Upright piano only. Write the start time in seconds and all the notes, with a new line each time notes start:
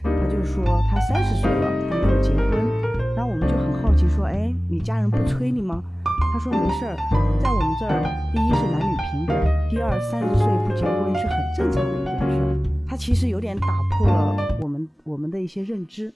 0.04 G3 A#3 D4 D#4
0.66 A5
0.96 F#5
1.15 G5
1.43 G3 A3 C4 D#4 F5
1.62 D#5
1.92 D5
2.03 G3 A3 C4 D#4
2.09 C5
2.38 A#4
2.52 A4
2.83 A#4
2.99 C5
3.42 F3 A3 C4 D4
5.13 F3 A3 C4 D4
6.06 D6
6.21 C6
6.51 F3 G3 C4 D4 A5
6.69 A#5
6.98 A5
7.11 D#3 F3 B3 D4 B5
7.45 C6
7.61 A5
7.89 D#3 F3 B3 D4 F#5
8.05 G5
8.36 A5
8.50 D#3 G3 A#3 D4 A#5
8.81 A5
8.99 G5
9.28 D#3 G3 A#3 D#4 F5
9.46 D#5
9.76 C5
9.92 D5
10.21 F#3 G#3 D4 F4
10.40 G#4
10.70 C5
10.82 F#3 G#3 D4 F4
10.86 D5
11.15 F5
11.31 F#5
11.59 F#3 A#3 C#4 F4 A#4
11.77 C#5
12.06 F#5
12.20 F#3 A#3 C#4 F4
13.62 C6
13.92 A#5
14.05 A3 A#3 D4 F4 A5
14.38 D5